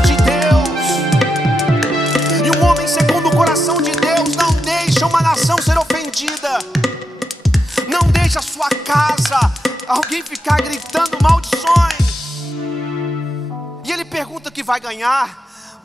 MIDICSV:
0, 0, Header, 1, 5, 480
1, 0, Start_track
1, 0, Key_signature, -1, "minor"
1, 0, Tempo, 468750
1, 762, Time_signature, 4, 2, 24, 8
1, 15247, End_track
2, 0, Start_track
2, 0, Title_t, "Soft synth lead"
2, 0, Program_c, 0, 80
2, 0, Note_on_c, 0, 77, 106
2, 522, Note_off_c, 0, 77, 0
2, 763, Note_on_c, 0, 79, 116
2, 1722, Note_on_c, 0, 76, 109
2, 1737, Note_off_c, 0, 79, 0
2, 1956, Note_off_c, 0, 76, 0
2, 1963, Note_on_c, 0, 76, 106
2, 2409, Note_off_c, 0, 76, 0
2, 2443, Note_on_c, 0, 74, 99
2, 4322, Note_off_c, 0, 74, 0
2, 15247, End_track
3, 0, Start_track
3, 0, Title_t, "Analog synth pad"
3, 0, Program_c, 1, 89
3, 0, Note_on_c, 1, 53, 75
3, 0, Note_on_c, 1, 65, 73
3, 0, Note_on_c, 1, 67, 85
3, 0, Note_on_c, 1, 69, 89
3, 0, Note_on_c, 1, 72, 82
3, 762, Note_off_c, 1, 53, 0
3, 763, Note_on_c, 1, 50, 79
3, 997, Note_on_c, 1, 62, 83
3, 2152, Note_off_c, 1, 67, 0
3, 4602, Note_off_c, 1, 62, 0
3, 4602, Note_off_c, 1, 65, 0
3, 4602, Note_off_c, 1, 69, 0
3, 4602, Note_off_c, 1, 72, 0
3, 4603, Note_off_c, 1, 50, 0
3, 12282, Note_on_c, 1, 50, 76
3, 12372, Note_on_c, 1, 62, 76
3, 12449, Note_on_c, 1, 65, 80
3, 12505, Note_on_c, 1, 69, 80
3, 12583, Note_on_c, 1, 76, 75
3, 14161, Note_off_c, 1, 50, 0
3, 14161, Note_off_c, 1, 65, 0
3, 14162, Note_off_c, 1, 62, 0
3, 14162, Note_off_c, 1, 69, 0
3, 14162, Note_off_c, 1, 76, 0
3, 15247, End_track
4, 0, Start_track
4, 0, Title_t, "Synth pluck"
4, 0, Program_c, 2, 84
4, 42, Note_on_c, 2, 65, 105
4, 183, Note_off_c, 2, 65, 0
4, 190, Note_on_c, 2, 69, 78
4, 233, Note_off_c, 2, 69, 0
4, 281, Note_on_c, 2, 65, 103
4, 423, Note_off_c, 2, 65, 0
4, 522, Note_on_c, 2, 60, 77
4, 664, Note_off_c, 2, 60, 0
4, 671, Note_on_c, 2, 64, 78
4, 742, Note_off_c, 2, 64, 0
4, 911, Note_on_c, 2, 65, 78
4, 953, Note_off_c, 2, 65, 0
4, 1002, Note_on_c, 2, 62, 81
4, 1118, Note_off_c, 2, 62, 0
4, 1150, Note_on_c, 2, 74, 79
4, 1222, Note_off_c, 2, 74, 0
4, 1482, Note_on_c, 2, 64, 80
4, 1551, Note_off_c, 2, 64, 0
4, 1631, Note_on_c, 2, 74, 107
4, 1702, Note_off_c, 2, 74, 0
4, 1722, Note_on_c, 2, 65, 104
4, 1863, Note_off_c, 2, 65, 0
4, 1871, Note_on_c, 2, 69, 75
4, 1913, Note_off_c, 2, 69, 0
4, 1962, Note_on_c, 2, 65, 104
4, 2104, Note_off_c, 2, 65, 0
4, 2203, Note_on_c, 2, 62, 89
4, 2344, Note_off_c, 2, 62, 0
4, 2351, Note_on_c, 2, 64, 78
4, 2422, Note_off_c, 2, 64, 0
4, 2591, Note_on_c, 2, 65, 82
4, 2634, Note_off_c, 2, 65, 0
4, 2683, Note_on_c, 2, 62, 86
4, 2798, Note_off_c, 2, 62, 0
4, 2831, Note_on_c, 2, 74, 76
4, 2902, Note_off_c, 2, 74, 0
4, 3162, Note_on_c, 2, 64, 83
4, 3232, Note_off_c, 2, 64, 0
4, 3311, Note_on_c, 2, 74, 101
4, 3382, Note_off_c, 2, 74, 0
4, 3403, Note_on_c, 2, 65, 107
4, 3544, Note_off_c, 2, 65, 0
4, 3552, Note_on_c, 2, 69, 83
4, 3594, Note_off_c, 2, 69, 0
4, 3642, Note_on_c, 2, 65, 107
4, 3784, Note_off_c, 2, 65, 0
4, 3882, Note_on_c, 2, 62, 109
4, 3998, Note_off_c, 2, 62, 0
4, 4031, Note_on_c, 2, 62, 77
4, 4102, Note_off_c, 2, 62, 0
4, 4122, Note_on_c, 2, 74, 89
4, 4238, Note_off_c, 2, 74, 0
4, 4271, Note_on_c, 2, 62, 77
4, 4350, Note_off_c, 2, 62, 0
4, 4362, Note_on_c, 2, 62, 75
4, 4432, Note_off_c, 2, 62, 0
4, 4511, Note_on_c, 2, 65, 81
4, 4598, Note_off_c, 2, 65, 0
4, 15247, End_track
5, 0, Start_track
5, 0, Title_t, "Drums"
5, 42, Note_on_c, 9, 26, 37
5, 42, Note_on_c, 9, 36, 83
5, 145, Note_off_c, 9, 26, 0
5, 145, Note_off_c, 9, 36, 0
5, 191, Note_on_c, 9, 36, 85
5, 191, Note_on_c, 9, 42, 66
5, 282, Note_on_c, 9, 37, 113
5, 293, Note_off_c, 9, 42, 0
5, 294, Note_off_c, 9, 36, 0
5, 385, Note_off_c, 9, 37, 0
5, 431, Note_on_c, 9, 26, 38
5, 431, Note_on_c, 9, 42, 51
5, 522, Note_on_c, 9, 36, 121
5, 534, Note_off_c, 9, 26, 0
5, 534, Note_off_c, 9, 42, 0
5, 625, Note_off_c, 9, 36, 0
5, 671, Note_on_c, 9, 42, 64
5, 774, Note_off_c, 9, 42, 0
5, 911, Note_on_c, 9, 42, 55
5, 1014, Note_off_c, 9, 42, 0
5, 1152, Note_on_c, 9, 42, 64
5, 1152, Note_on_c, 9, 45, 100
5, 1243, Note_on_c, 9, 37, 123
5, 1254, Note_off_c, 9, 42, 0
5, 1254, Note_off_c, 9, 45, 0
5, 1345, Note_off_c, 9, 37, 0
5, 1392, Note_on_c, 9, 42, 37
5, 1483, Note_on_c, 9, 45, 88
5, 1494, Note_off_c, 9, 42, 0
5, 1585, Note_off_c, 9, 45, 0
5, 1632, Note_on_c, 9, 42, 63
5, 1723, Note_on_c, 9, 45, 90
5, 1734, Note_off_c, 9, 42, 0
5, 1825, Note_off_c, 9, 45, 0
5, 1871, Note_on_c, 9, 26, 82
5, 1871, Note_on_c, 9, 37, 27
5, 1871, Note_on_c, 9, 42, 37
5, 1890, Note_off_c, 9, 37, 0
5, 1890, Note_on_c, 9, 37, 34
5, 1908, Note_off_c, 9, 37, 0
5, 1908, Note_on_c, 9, 37, 38
5, 1926, Note_off_c, 9, 37, 0
5, 1926, Note_on_c, 9, 37, 44
5, 1944, Note_off_c, 9, 37, 0
5, 1944, Note_on_c, 9, 37, 50
5, 1974, Note_off_c, 9, 26, 0
5, 1974, Note_off_c, 9, 42, 0
5, 2046, Note_off_c, 9, 37, 0
5, 2111, Note_on_c, 9, 42, 30
5, 2134, Note_off_c, 9, 42, 0
5, 2134, Note_on_c, 9, 42, 34
5, 2157, Note_off_c, 9, 42, 0
5, 2157, Note_on_c, 9, 42, 39
5, 2180, Note_off_c, 9, 42, 0
5, 2180, Note_on_c, 9, 42, 44
5, 2203, Note_off_c, 9, 42, 0
5, 2203, Note_on_c, 9, 37, 112
5, 2203, Note_on_c, 9, 42, 44
5, 2240, Note_off_c, 9, 42, 0
5, 2240, Note_on_c, 9, 42, 48
5, 2277, Note_off_c, 9, 42, 0
5, 2277, Note_on_c, 9, 42, 50
5, 2305, Note_off_c, 9, 37, 0
5, 2314, Note_off_c, 9, 42, 0
5, 2314, Note_on_c, 9, 42, 55
5, 2351, Note_off_c, 9, 42, 0
5, 2351, Note_on_c, 9, 42, 54
5, 2454, Note_off_c, 9, 42, 0
5, 2591, Note_on_c, 9, 26, 81
5, 2591, Note_on_c, 9, 42, 68
5, 2683, Note_on_c, 9, 36, 84
5, 2694, Note_off_c, 9, 26, 0
5, 2694, Note_off_c, 9, 42, 0
5, 2785, Note_off_c, 9, 36, 0
5, 2831, Note_on_c, 9, 42, 57
5, 2934, Note_off_c, 9, 42, 0
5, 3071, Note_on_c, 9, 26, 39
5, 3071, Note_on_c, 9, 42, 68
5, 3071, Note_on_c, 9, 45, 98
5, 3162, Note_on_c, 9, 37, 121
5, 3174, Note_off_c, 9, 26, 0
5, 3174, Note_off_c, 9, 42, 0
5, 3174, Note_off_c, 9, 45, 0
5, 3265, Note_off_c, 9, 37, 0
5, 3402, Note_on_c, 9, 42, 37
5, 3402, Note_on_c, 9, 45, 89
5, 3505, Note_off_c, 9, 42, 0
5, 3505, Note_off_c, 9, 45, 0
5, 3551, Note_on_c, 9, 37, 60
5, 3551, Note_on_c, 9, 42, 66
5, 3654, Note_off_c, 9, 37, 0
5, 3654, Note_off_c, 9, 42, 0
5, 3791, Note_on_c, 9, 42, 17
5, 3802, Note_off_c, 9, 42, 0
5, 3802, Note_on_c, 9, 42, 23
5, 3852, Note_off_c, 9, 42, 0
5, 3852, Note_on_c, 9, 42, 30
5, 3882, Note_on_c, 9, 26, 18
5, 3954, Note_off_c, 9, 42, 0
5, 3957, Note_off_c, 9, 26, 0
5, 3957, Note_on_c, 9, 26, 22
5, 4031, Note_off_c, 9, 26, 0
5, 4031, Note_on_c, 9, 26, 28
5, 4031, Note_on_c, 9, 42, 69
5, 4077, Note_off_c, 9, 26, 0
5, 4077, Note_on_c, 9, 26, 32
5, 4122, Note_on_c, 9, 37, 116
5, 4133, Note_off_c, 9, 42, 0
5, 4179, Note_off_c, 9, 26, 0
5, 4225, Note_off_c, 9, 37, 0
5, 4271, Note_on_c, 9, 26, 40
5, 4271, Note_on_c, 9, 42, 57
5, 4362, Note_off_c, 9, 42, 0
5, 4362, Note_on_c, 9, 42, 59
5, 4374, Note_off_c, 9, 26, 0
5, 4436, Note_off_c, 9, 42, 0
5, 4436, Note_on_c, 9, 42, 69
5, 4511, Note_off_c, 9, 42, 0
5, 4511, Note_on_c, 9, 26, 88
5, 4511, Note_on_c, 9, 42, 78
5, 4557, Note_off_c, 9, 42, 0
5, 4557, Note_on_c, 9, 42, 38
5, 4587, Note_off_c, 9, 42, 0
5, 4587, Note_on_c, 9, 42, 54
5, 4602, Note_off_c, 9, 42, 0
5, 4602, Note_on_c, 9, 36, 78
5, 4602, Note_on_c, 9, 42, 88
5, 4613, Note_off_c, 9, 26, 0
5, 4627, Note_off_c, 9, 42, 0
5, 4627, Note_on_c, 9, 42, 62
5, 4705, Note_off_c, 9, 36, 0
5, 4730, Note_off_c, 9, 42, 0
5, 4751, Note_on_c, 9, 42, 43
5, 4843, Note_off_c, 9, 42, 0
5, 4843, Note_on_c, 9, 42, 31
5, 4923, Note_off_c, 9, 42, 0
5, 4923, Note_on_c, 9, 42, 42
5, 4991, Note_off_c, 9, 42, 0
5, 4991, Note_on_c, 9, 42, 41
5, 4991, Note_on_c, 9, 45, 87
5, 5003, Note_off_c, 9, 42, 0
5, 5003, Note_on_c, 9, 42, 53
5, 5037, Note_off_c, 9, 45, 0
5, 5037, Note_on_c, 9, 45, 71
5, 5083, Note_off_c, 9, 42, 0
5, 5083, Note_off_c, 9, 45, 0
5, 5083, Note_on_c, 9, 37, 126
5, 5083, Note_on_c, 9, 42, 101
5, 5083, Note_on_c, 9, 45, 60
5, 5157, Note_off_c, 9, 45, 0
5, 5157, Note_on_c, 9, 45, 50
5, 5185, Note_off_c, 9, 37, 0
5, 5185, Note_off_c, 9, 42, 0
5, 5232, Note_on_c, 9, 42, 41
5, 5259, Note_off_c, 9, 45, 0
5, 5323, Note_on_c, 9, 45, 80
5, 5334, Note_off_c, 9, 42, 0
5, 5425, Note_off_c, 9, 45, 0
5, 5472, Note_on_c, 9, 42, 41
5, 5490, Note_on_c, 9, 37, 33
5, 5508, Note_off_c, 9, 37, 0
5, 5508, Note_on_c, 9, 37, 39
5, 5526, Note_off_c, 9, 37, 0
5, 5526, Note_on_c, 9, 37, 43
5, 5545, Note_off_c, 9, 37, 0
5, 5545, Note_on_c, 9, 37, 52
5, 5563, Note_off_c, 9, 42, 0
5, 5563, Note_on_c, 9, 42, 92
5, 5563, Note_on_c, 9, 45, 82
5, 5647, Note_off_c, 9, 37, 0
5, 5665, Note_off_c, 9, 42, 0
5, 5665, Note_off_c, 9, 45, 0
5, 5712, Note_on_c, 9, 26, 80
5, 5712, Note_on_c, 9, 37, 60
5, 5712, Note_on_c, 9, 42, 39
5, 5802, Note_on_c, 9, 36, 86
5, 5803, Note_off_c, 9, 42, 0
5, 5803, Note_on_c, 9, 42, 66
5, 5814, Note_off_c, 9, 26, 0
5, 5814, Note_off_c, 9, 37, 0
5, 5905, Note_off_c, 9, 36, 0
5, 5905, Note_off_c, 9, 42, 0
5, 5952, Note_on_c, 9, 42, 41
5, 6043, Note_off_c, 9, 42, 0
5, 6043, Note_on_c, 9, 37, 115
5, 6043, Note_on_c, 9, 42, 90
5, 6145, Note_off_c, 9, 37, 0
5, 6145, Note_off_c, 9, 42, 0
5, 6192, Note_on_c, 9, 42, 41
5, 6283, Note_off_c, 9, 42, 0
5, 6283, Note_on_c, 9, 42, 71
5, 6385, Note_off_c, 9, 42, 0
5, 6432, Note_on_c, 9, 26, 81
5, 6523, Note_on_c, 9, 42, 91
5, 6534, Note_off_c, 9, 26, 0
5, 6625, Note_off_c, 9, 42, 0
5, 6763, Note_on_c, 9, 42, 69
5, 6865, Note_off_c, 9, 42, 0
5, 6912, Note_on_c, 9, 26, 36
5, 6912, Note_on_c, 9, 45, 88
5, 7003, Note_on_c, 9, 37, 124
5, 7003, Note_on_c, 9, 42, 99
5, 7014, Note_off_c, 9, 26, 0
5, 7014, Note_off_c, 9, 45, 0
5, 7105, Note_off_c, 9, 37, 0
5, 7105, Note_off_c, 9, 42, 0
5, 7392, Note_on_c, 9, 37, 61
5, 7392, Note_on_c, 9, 42, 41
5, 7483, Note_off_c, 9, 42, 0
5, 7483, Note_on_c, 9, 42, 98
5, 7494, Note_off_c, 9, 37, 0
5, 7585, Note_off_c, 9, 42, 0
5, 7631, Note_on_c, 9, 36, 86
5, 7632, Note_on_c, 9, 42, 41
5, 7722, Note_off_c, 9, 36, 0
5, 7722, Note_on_c, 9, 36, 87
5, 7723, Note_off_c, 9, 42, 0
5, 7723, Note_on_c, 9, 26, 36
5, 7723, Note_on_c, 9, 42, 69
5, 7825, Note_off_c, 9, 26, 0
5, 7825, Note_off_c, 9, 36, 0
5, 7825, Note_off_c, 9, 42, 0
5, 7872, Note_on_c, 9, 42, 19
5, 7890, Note_off_c, 9, 42, 0
5, 7890, Note_on_c, 9, 42, 23
5, 7908, Note_off_c, 9, 42, 0
5, 7908, Note_on_c, 9, 42, 27
5, 7926, Note_off_c, 9, 42, 0
5, 7926, Note_on_c, 9, 42, 31
5, 7944, Note_off_c, 9, 42, 0
5, 7944, Note_on_c, 9, 42, 36
5, 7962, Note_off_c, 9, 42, 0
5, 7962, Note_on_c, 9, 37, 112
5, 7962, Note_on_c, 9, 42, 92
5, 8065, Note_off_c, 9, 37, 0
5, 8065, Note_off_c, 9, 42, 0
5, 8111, Note_on_c, 9, 26, 38
5, 8111, Note_on_c, 9, 42, 42
5, 8202, Note_off_c, 9, 42, 0
5, 8202, Note_on_c, 9, 36, 57
5, 8202, Note_on_c, 9, 42, 69
5, 8214, Note_off_c, 9, 26, 0
5, 8252, Note_off_c, 9, 36, 0
5, 8252, Note_on_c, 9, 36, 66
5, 8283, Note_off_c, 9, 36, 0
5, 8283, Note_on_c, 9, 36, 75
5, 8305, Note_off_c, 9, 42, 0
5, 8351, Note_off_c, 9, 36, 0
5, 8351, Note_on_c, 9, 26, 81
5, 8351, Note_on_c, 9, 36, 86
5, 8351, Note_on_c, 9, 42, 41
5, 8363, Note_off_c, 9, 36, 0
5, 8363, Note_on_c, 9, 36, 92
5, 8412, Note_off_c, 9, 36, 0
5, 8412, Note_on_c, 9, 36, 100
5, 8442, Note_off_c, 9, 36, 0
5, 8442, Note_off_c, 9, 42, 0
5, 8442, Note_on_c, 9, 36, 86
5, 8442, Note_on_c, 9, 42, 88
5, 8454, Note_off_c, 9, 26, 0
5, 8545, Note_off_c, 9, 36, 0
5, 8545, Note_off_c, 9, 42, 0
5, 8591, Note_on_c, 9, 42, 40
5, 8682, Note_off_c, 9, 42, 0
5, 8682, Note_on_c, 9, 42, 69
5, 8784, Note_off_c, 9, 42, 0
5, 8831, Note_on_c, 9, 42, 41
5, 8922, Note_off_c, 9, 42, 0
5, 8922, Note_on_c, 9, 37, 127
5, 8922, Note_on_c, 9, 42, 100
5, 9024, Note_off_c, 9, 37, 0
5, 9024, Note_off_c, 9, 42, 0
5, 9070, Note_on_c, 9, 42, 39
5, 9132, Note_off_c, 9, 42, 0
5, 9132, Note_on_c, 9, 42, 32
5, 9162, Note_on_c, 9, 45, 78
5, 9212, Note_off_c, 9, 42, 0
5, 9212, Note_on_c, 9, 42, 25
5, 9264, Note_off_c, 9, 45, 0
5, 9311, Note_off_c, 9, 42, 0
5, 9311, Note_on_c, 9, 37, 63
5, 9311, Note_on_c, 9, 42, 39
5, 9402, Note_off_c, 9, 42, 0
5, 9402, Note_on_c, 9, 42, 90
5, 9402, Note_on_c, 9, 45, 81
5, 9413, Note_off_c, 9, 37, 0
5, 9477, Note_on_c, 9, 26, 77
5, 9505, Note_off_c, 9, 42, 0
5, 9505, Note_off_c, 9, 45, 0
5, 9551, Note_on_c, 9, 42, 39
5, 9579, Note_off_c, 9, 26, 0
5, 9642, Note_off_c, 9, 42, 0
5, 9642, Note_on_c, 9, 36, 88
5, 9642, Note_on_c, 9, 42, 65
5, 9744, Note_off_c, 9, 42, 0
5, 9745, Note_off_c, 9, 36, 0
5, 9791, Note_on_c, 9, 42, 41
5, 9882, Note_off_c, 9, 42, 0
5, 9882, Note_on_c, 9, 37, 119
5, 9882, Note_on_c, 9, 42, 91
5, 9985, Note_off_c, 9, 37, 0
5, 9985, Note_off_c, 9, 42, 0
5, 10031, Note_on_c, 9, 42, 40
5, 10134, Note_off_c, 9, 42, 0
5, 10197, Note_on_c, 9, 42, 69
5, 10271, Note_on_c, 9, 26, 78
5, 10299, Note_off_c, 9, 42, 0
5, 10362, Note_on_c, 9, 42, 85
5, 10373, Note_off_c, 9, 26, 0
5, 10464, Note_off_c, 9, 42, 0
5, 10511, Note_on_c, 9, 42, 41
5, 10602, Note_off_c, 9, 42, 0
5, 10602, Note_on_c, 9, 42, 67
5, 10704, Note_off_c, 9, 42, 0
5, 10751, Note_on_c, 9, 42, 40
5, 10751, Note_on_c, 9, 45, 90
5, 10842, Note_on_c, 9, 37, 124
5, 10853, Note_off_c, 9, 42, 0
5, 10853, Note_off_c, 9, 45, 0
5, 10944, Note_off_c, 9, 37, 0
5, 10991, Note_on_c, 9, 42, 93
5, 11013, Note_off_c, 9, 42, 0
5, 11013, Note_on_c, 9, 42, 20
5, 11036, Note_off_c, 9, 42, 0
5, 11036, Note_on_c, 9, 42, 22
5, 11059, Note_off_c, 9, 42, 0
5, 11059, Note_on_c, 9, 42, 25
5, 11082, Note_off_c, 9, 42, 0
5, 11082, Note_on_c, 9, 42, 35
5, 11120, Note_off_c, 9, 42, 0
5, 11120, Note_on_c, 9, 42, 29
5, 11157, Note_off_c, 9, 42, 0
5, 11157, Note_on_c, 9, 42, 33
5, 11194, Note_off_c, 9, 42, 0
5, 11194, Note_on_c, 9, 42, 35
5, 11231, Note_off_c, 9, 42, 0
5, 11231, Note_on_c, 9, 37, 60
5, 11231, Note_on_c, 9, 42, 38
5, 11322, Note_off_c, 9, 42, 0
5, 11322, Note_on_c, 9, 42, 91
5, 11334, Note_off_c, 9, 37, 0
5, 11397, Note_on_c, 9, 37, 64
5, 11425, Note_off_c, 9, 42, 0
5, 11471, Note_on_c, 9, 36, 85
5, 11471, Note_on_c, 9, 42, 39
5, 11499, Note_off_c, 9, 37, 0
5, 11562, Note_off_c, 9, 36, 0
5, 11562, Note_off_c, 9, 42, 0
5, 11562, Note_on_c, 9, 36, 88
5, 11562, Note_on_c, 9, 42, 64
5, 11664, Note_off_c, 9, 36, 0
5, 11665, Note_off_c, 9, 42, 0
5, 11711, Note_on_c, 9, 42, 38
5, 11802, Note_off_c, 9, 42, 0
5, 11802, Note_on_c, 9, 37, 116
5, 11802, Note_on_c, 9, 42, 88
5, 11905, Note_off_c, 9, 37, 0
5, 11905, Note_off_c, 9, 42, 0
5, 11951, Note_on_c, 9, 26, 34
5, 11951, Note_on_c, 9, 42, 38
5, 12042, Note_off_c, 9, 42, 0
5, 12042, Note_on_c, 9, 36, 126
5, 12042, Note_on_c, 9, 42, 67
5, 12054, Note_off_c, 9, 26, 0
5, 12144, Note_off_c, 9, 36, 0
5, 12145, Note_off_c, 9, 42, 0
5, 12191, Note_on_c, 9, 26, 77
5, 12191, Note_on_c, 9, 42, 41
5, 12282, Note_on_c, 9, 36, 114
5, 12283, Note_on_c, 9, 49, 84
5, 12294, Note_off_c, 9, 26, 0
5, 12294, Note_off_c, 9, 42, 0
5, 12384, Note_off_c, 9, 36, 0
5, 12385, Note_off_c, 9, 49, 0
5, 15247, End_track
0, 0, End_of_file